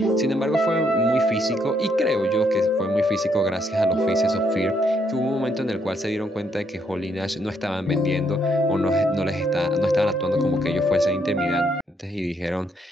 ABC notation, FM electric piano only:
X:1
M:4/4
L:1/8
Q:"Swing 16ths" 1/4=61
K:Am
V:1 name="FM electric piano"
[A,EGAc]8 | [A,EGB^cd]8 | [D,DEFc]4- [D,DEFc] [D,CDFc]3 |]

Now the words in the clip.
Sin embargo, fue muy físico y creo yo que fue muy físico gracias a los Faces of Fear, que hubo un momento en el cual se dieron cuenta de que Holly Nash no estaban vendiendo o no, no, les está, no estaban actuando como que ellos fuesen intimidantes y dijeron,